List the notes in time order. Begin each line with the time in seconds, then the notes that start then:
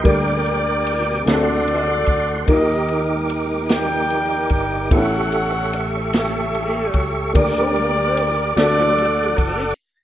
Already playing: A#4 G5
0.03 D2 D3 G3 A#3 D4 G4 A#4 D5 D6, kick, ride
0.46 ride
0.87 ride
1.25 D2 D3 A3 C4 D4 F#4 G#4 A4 F#5 C6, snare, ride
1.29 A4 D5
1.33 A4
1.68 ride
2.06 D2, kick, ride
2.46 D#2 D#3 A#3 D#4 F4 G4 A#4 D6, kick, ride
2.50 G4 A#4 D#5
2.55 G4
2.88 ride
3.30 ride
3.69 A#4 D5 G5, snare, ride
4.10 ride
4.50 G1 G5, kick, ride
4.90 A1 A2 A3 B3 E4 G4 A4 C#5 E5 C#6, kick, ride
4.95 C#4 F#5
5.32 ride
5.73 ride
6.13 G4 C#5 E5, snare, ride
6.54 ride
6.94 C#2, kick, ride
7.33 D2 D3 A#3 D4 G4 A#4 D5 D6, kick, ride
7.76 ride
8.17 ride
8.55 D2 D3 A3 D4 F#4 A4 D5 F#5, snare, ride
8.98 ride
9.36 F#1 A4, kick, ride